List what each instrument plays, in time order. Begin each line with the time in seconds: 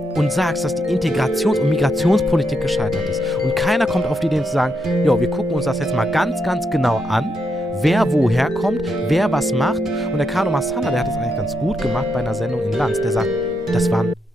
Already playing: steel-string acoustic guitar F3 A3
0.11 vibraphone D5
0.15 steel-string acoustic guitar A3 C4 F4, vibraphone C5
0.85 vibraphone A#4
1.07 steel-string acoustic guitar A3 C4 F4, vibraphone A4
1.19 vibraphone A4 A#4
1.32 vibraphone G4
1.36 vibraphone A4
1.53 steel-string acoustic guitar C4, vibraphone C5
1.98 steel-string acoustic guitar D#3, vibraphone C5
2.35 vibraphone D5
2.45 vibraphone C5
2.53 vibraphone A#4
2.61 vibraphone C5
2.69 vibraphone A#4
2.92 steel-string acoustic guitar G3 C4 D#4, vibraphone C5
3.40 vibraphone C5
3.88 steel-string acoustic guitar G3 C4 D#4, vibraphone D#5
4.36 steel-string acoustic guitar G3, vibraphone D#5
4.84 steel-string acoustic guitar F3, vibraphone C5
4.90 vibraphone A#4
4.97 vibraphone C5
5.58 vibraphone D5
5.83 steel-string acoustic guitar A3 C4 F4, vibraphone D#5
6.33 vibraphone F5
6.83 steel-string acoustic guitar A3 C4 F4, vibraphone G5
7.35 steel-string acoustic guitar A3, vibraphone C5
7.85 steel-string acoustic guitar F3, vibraphone A4
8.22 vibraphone A#4
8.32 vibraphone A4
8.41 vibraphone G4
8.51 vibraphone A4
8.63 vibraphone A#4
8.87 steel-string acoustic guitar A3 C4 F4, vibraphone D5
9.36 vibraphone C5
9.86 steel-string acoustic guitar A3 C4 F4, vibraphone D5
10.35 steel-string acoustic guitar A3, vibraphone D#5
10.82 steel-string acoustic guitar D#3, vibraphone F5
11.24 vibraphone D#5
11.31 vibraphone D5
11.79 steel-string acoustic guitar G3 A#3 D#4, vibraphone C5
12.49 vibraphone A#4
12.72 steel-string acoustic guitar G3 A#3 D#4, vibraphone G4
12.79 vibraphone A4
12.88 vibraphone G4
13.20 steel-string acoustic guitar G3, vibraphone A#4
13.67 steel-string acoustic guitar F3, vibraphone A4